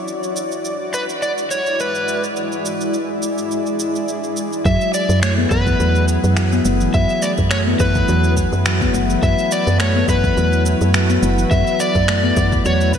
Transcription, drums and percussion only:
0.08 shaker
0.23 shaker
0.36 shaker
0.52 shaker
0.65 shaker
0.94 shaker
1.09 shaker
1.23 shaker
1.38 shaker
1.51 shaker
1.66 shaker
1.80 shaker
1.95 shaker
2.08 shaker
2.24 shaker
2.36 shaker
2.52 shaker
2.66 shaker
2.81 shaker
2.94 shaker
3.23 shaker
3.38 shaker
3.51 shaker
3.67 shaker
3.80 shaker
3.96 shaker
4.08 shaker
4.24 shaker
4.37 shaker
4.53 shaker
4.66 kick, shaker
4.81 shaker
4.94 shaker
5.10 shaker
5.23 finger snap, shaker
5.51 kick, shaker
5.67 kick, shaker
5.80 shaker
5.95 shaker
6.08 shaker
6.24 shaker
6.37 finger snap, shaker
6.52 shaker
6.65 shaker
6.81 shaker
6.94 kick, shaker
7.09 shaker
7.22 shaker
7.38 kick, shaker
7.51 finger snap, shaker
7.80 kick, shaker
7.95 kick, shaker
8.08 shaker
8.24 shaker
8.37 kick, shaker
8.53 shaker
8.66 finger snap, shaker
8.81 kick, shaker
8.94 shaker
9.10 shaker
9.23 kick, shaker
9.39 shaker
9.52 shaker
9.67 shaker
9.80 finger snap, shaker
10.08 kick, shaker
10.24 kick, shaker
10.37 shaker
10.53 shaker
10.66 shaker
10.81 shaker
10.94 finger snap, shaker
11.10 shaker
11.23 shaker
11.39 shaker
11.51 kick, shaker
11.67 shaker
11.80 shaker
11.95 kick, shaker
12.08 finger snap, shaker
12.37 kick, shaker
12.52 kick, shaker
12.65 shaker
12.81 shaker
12.94 kick, shaker

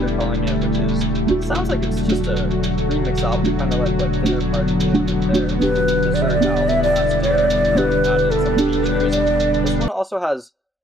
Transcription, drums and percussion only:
0.08 shaker
0.20 shaker
0.34 shaker
0.47 shaker
0.61 shaker
0.75 shaker
0.89 shaker
1.01 shaker
1.15 shaker
1.28 shaker
1.42 shaker
1.55 shaker
1.69 shaker
1.83 shaker
1.97 shaker
2.09 shaker
2.24 shaker
2.37 shaker
2.51 shaker
2.64 shaker
2.78 shaker
2.91 shaker
3.05 shaker
3.18 shaker
3.32 shaker
3.45 shaker
3.59 shaker
3.72 shaker
3.86 shaker
3.99 shaker
4.13 shaker
4.26 shaker
4.40 shaker
4.54 shaker
4.68 shaker
4.81 shaker
4.95 shaker
5.08 shaker
5.22 shaker
5.35 shaker
5.49 shaker
5.62 shaker
5.75 shaker
5.88 shaker
6.03 shaker
6.15 shaker
6.30 shaker
6.42 shaker
6.56 shaker
6.69 shaker
6.83 shaker
6.96 shaker
7.11 shaker
7.24 shaker
7.38 shaker
7.50 shaker
7.65 shaker
7.77 shaker
7.92 shaker
8.04 shaker
8.19 shaker
8.31 shaker
8.46 shaker
8.58 shaker
8.73 shaker
8.86 shaker
9.00 shaker
9.13 shaker
9.27 shaker
9.40 shaker
9.54 shaker
9.67 shaker
9.81 shaker

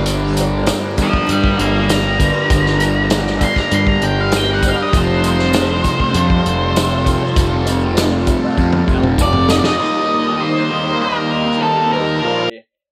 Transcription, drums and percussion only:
0.06 closed hi-hat, tambourine
0.37 closed hi-hat, tambourine
0.67 snare, closed hi-hat, tambourine
0.98 kick, closed hi-hat, tambourine
1.13 kick
1.29 closed hi-hat
1.44 kick
1.59 closed hi-hat
1.89 snare, closed hi-hat, tambourine
2.20 kick, closed hi-hat, tambourine
2.50 kick, closed hi-hat, tambourine
2.66 snare
2.80 closed hi-hat, tambourine
3.10 snare, closed hi-hat, tambourine
3.27 snare
3.41 kick, closed hi-hat, tambourine
3.56 kick, snare
3.71 closed hi-hat
3.87 kick
4.02 closed hi-hat
4.32 snare, closed hi-hat, tambourine
4.63 kick, closed hi-hat, tambourine
4.93 kick, closed hi-hat, tambourine
5.24 closed hi-hat, tambourine
5.39 snare
5.53 snare, closed hi-hat, tambourine
5.84 kick, closed hi-hat, tambourine
6.00 kick
6.14 closed hi-hat
6.30 kick
6.46 closed hi-hat
6.76 snare, closed hi-hat, tambourine
7.06 kick, closed hi-hat, tambourine
7.36 kick, closed hi-hat, tambourine
7.67 closed hi-hat, tambourine
7.97 snare, closed hi-hat, tambourine
8.27 kick, closed hi-hat, tambourine
8.58 kick, tambourine
8.73 high tom
8.88 kick, tambourine
9.03 mid tom
9.18 kick, tambourine
9.33 mid tom
9.49 snare, tambourine
9.64 snare

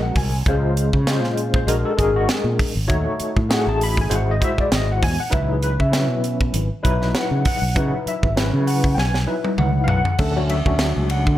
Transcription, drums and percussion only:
0.15 kick, open hi-hat
0.46 kick, closed hi-hat
0.77 closed hi-hat
0.93 kick
1.07 snare, closed hi-hat
1.24 snare
1.37 closed hi-hat
1.54 kick
1.68 closed hi-hat
1.99 kick, closed hi-hat
2.29 snare, closed hi-hat
2.59 kick, open hi-hat
2.90 kick, closed hi-hat
3.20 closed hi-hat
3.37 kick
3.51 snare, closed hi-hat
3.81 open hi-hat
3.97 kick
4.11 closed hi-hat
4.42 kick, closed hi-hat
4.58 kick
4.72 snare, closed hi-hat
5.03 kick, open hi-hat
5.32 kick, closed hi-hat
5.63 closed hi-hat
5.80 kick
5.93 snare, closed hi-hat
6.24 closed hi-hat
6.41 kick
6.54 closed hi-hat
6.85 kick, closed hi-hat
7.02 snare
7.15 snare, closed hi-hat
7.45 kick, open hi-hat
7.76 kick, closed hi-hat
8.07 closed hi-hat
8.23 kick
8.37 snare, closed hi-hat
8.67 open hi-hat
8.84 kick
8.98 snare
9.14 snare
9.45 high tom
9.58 mid tom
9.88 floor tom
10.05 floor tom
10.18 kick, crash
10.49 ride bell
10.66 kick
10.79 snare, ride bell
11.10 ride bell
11.27 kick

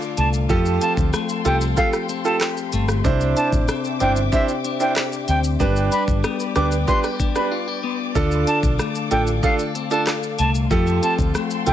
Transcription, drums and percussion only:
0.02 shaker
0.17 closed hi-hat, shaker
0.34 shaker
0.50 kick, shaker
0.65 shaker
0.81 closed hi-hat, shaker
0.97 kick, shaker
1.13 cross-stick, shaker
1.29 shaker
1.45 closed hi-hat, shaker
1.61 shaker
1.77 kick, shaker
1.93 cross-stick, shaker
2.09 closed hi-hat, shaker
2.25 shaker
2.41 cross-stick, clap, shaker
2.57 shaker
2.72 closed hi-hat, shaker
2.89 cross-stick, shaker
3.05 kick, shaker
3.21 shaker
3.37 closed hi-hat, shaker
3.53 kick, shaker
3.69 cross-stick, shaker
3.84 shaker
4.00 closed hi-hat, shaker
4.16 shaker
4.32 kick, shaker
4.48 shaker
4.65 closed hi-hat, shaker
4.80 shaker
4.96 cross-stick, clap, shaker
5.12 shaker
5.28 closed hi-hat, shaker
5.44 shaker
5.60 kick, shaker
5.76 shaker
5.92 closed hi-hat, shaker
6.08 kick, shaker
6.24 cross-stick, shaker
6.40 shaker
6.56 cross-stick, closed hi-hat, shaker
6.72 shaker
6.88 kick, shaker
7.04 cross-stick, shaker
7.20 kick, closed hi-hat, shaker
7.35 cross-stick, shaker
8.15 kick, shaker
8.31 shaker
8.47 closed hi-hat, shaker
8.63 kick, shaker
8.79 cross-stick, shaker
8.95 shaker
9.11 closed hi-hat, shaker
9.27 shaker
9.43 kick, shaker
9.59 shaker
9.75 closed hi-hat, shaker
9.91 shaker
10.07 cross-stick, clap, shaker
10.23 shaker
10.39 closed hi-hat, shaker
10.55 shaker
10.71 kick, shaker
10.87 shaker
11.03 closed hi-hat, shaker
11.19 kick, shaker
11.35 cross-stick, shaker
11.51 shaker
11.67 closed hi-hat, shaker

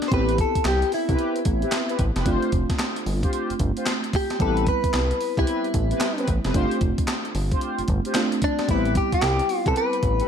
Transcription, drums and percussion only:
0.02 snare, closed hi-hat
0.12 kick, closed hi-hat
0.29 closed hi-hat
0.38 kick, closed hi-hat
0.55 kick, closed hi-hat
0.65 snare, clap, closed hi-hat
0.82 closed hi-hat
0.92 open hi-hat
1.09 kick, closed hi-hat
1.19 closed hi-hat
1.36 closed hi-hat
1.45 kick, closed hi-hat
1.62 closed hi-hat
1.72 snare, clap, closed hi-hat
1.89 closed hi-hat
1.99 kick, closed hi-hat
2.16 snare, closed hi-hat
2.26 kick, closed hi-hat
2.43 closed hi-hat
2.52 kick, closed hi-hat
2.70 kick, snare, closed hi-hat
2.79 snare, clap, closed hi-hat
2.96 closed hi-hat
3.06 open hi-hat
3.23 kick, closed hi-hat
3.33 closed hi-hat
3.50 closed hi-hat
3.59 kick, closed hi-hat
3.77 closed hi-hat
3.86 snare, clap, closed hi-hat
4.04 closed hi-hat
4.13 kick, open hi-hat
4.30 snare, closed hi-hat
4.40 kick, closed hi-hat
4.57 closed hi-hat
4.67 kick, closed hi-hat
4.84 kick, closed hi-hat
4.94 snare, clap, closed hi-hat
5.11 closed hi-hat
5.21 open hi-hat
5.37 kick, closed hi-hat
5.47 closed hi-hat
5.64 closed hi-hat
5.74 kick, closed hi-hat
5.91 closed hi-hat
6.01 snare, clap, closed hi-hat
6.18 closed hi-hat
6.28 kick, closed hi-hat
6.44 snare, closed hi-hat
6.54 kick, closed hi-hat
6.71 closed hi-hat
6.81 kick, closed hi-hat
6.98 kick, closed hi-hat
7.08 snare, clap, closed hi-hat
7.25 closed hi-hat
7.35 open hi-hat
7.51 kick, closed hi-hat
7.61 closed hi-hat
7.79 closed hi-hat
7.88 kick, closed hi-hat
8.05 closed hi-hat
8.15 snare, clap, closed hi-hat
8.32 closed hi-hat
8.42 kick, closed hi-hat
8.59 snare, closed hi-hat
8.69 kick, closed hi-hat
8.85 closed hi-hat
8.95 kick, closed hi-hat
9.12 kick, closed hi-hat
9.22 snare, clap, closed hi-hat
9.39 closed hi-hat
9.49 open hi-hat
9.66 kick, closed hi-hat
9.76 closed hi-hat
9.93 closed hi-hat
10.03 kick, closed hi-hat
10.20 closed hi-hat

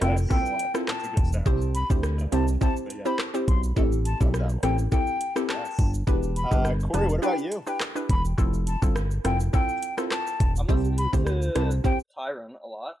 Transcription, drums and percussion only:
0.02 cross-stick, closed hi-hat, shaker
0.17 shaker
0.30 kick, shaker
0.46 shaker
0.59 closed hi-hat, shaker
0.75 cross-stick, shaker
0.88 cross-stick, clap, shaker
1.04 shaker
1.17 kick, closed hi-hat, shaker
1.33 shaker
1.46 kick, shaker
1.61 shaker
1.75 closed hi-hat, shaker
1.90 kick, shaker
2.03 cross-stick, shaker
2.19 shaker
2.32 closed hi-hat, shaker
2.48 shaker
2.61 kick, shaker
2.76 shaker
2.90 closed hi-hat, shaker
3.06 shaker
3.19 cross-stick, clap, shaker
3.34 shaker
3.48 kick, closed hi-hat, shaker
3.63 shaker
3.77 kick, shaker
3.92 shaker
4.05 closed hi-hat, shaker
4.21 kick, shaker
4.34 cross-stick, shaker
4.49 shaker
4.63 cross-stick, closed hi-hat, shaker
4.78 shaker
4.92 kick, shaker
5.07 shaker
5.21 closed hi-hat, shaker
5.36 cross-stick, shaker
5.50 cross-stick, clap, shaker
5.65 shaker
5.79 kick, closed hi-hat, shaker
5.94 shaker
6.07 kick, shaker
6.23 shaker
6.36 closed hi-hat, shaker
6.52 kick, shaker
6.65 cross-stick, shaker
6.80 shaker
6.94 closed hi-hat, shaker
7.09 shaker
7.23 shaker
7.38 shaker
7.52 closed hi-hat, shaker
7.67 shaker
7.80 cross-stick, clap, shaker
7.96 shaker
8.09 kick, closed hi-hat, shaker
8.25 shaker
8.38 kick, shaker
8.54 shaker
8.67 closed hi-hat, shaker
8.82 kick, shaker
8.96 cross-stick, shaker
9.11 shaker
9.25 cross-stick, closed hi-hat, shaker
9.40 shaker
9.53 kick, shaker
9.69 shaker
9.83 closed hi-hat, shaker
9.98 cross-stick, shaker
10.11 cross-stick, clap, shaker
10.27 shaker
10.40 kick, closed hi-hat, shaker
10.56 shaker
10.69 kick, shaker
10.85 shaker
10.98 closed hi-hat, shaker
11.13 kick, shaker
11.27 cross-stick, shaker
11.42 shaker
11.56 cross-stick, closed hi-hat, shaker
11.71 shaker
11.84 kick, shaker
12.00 shaker

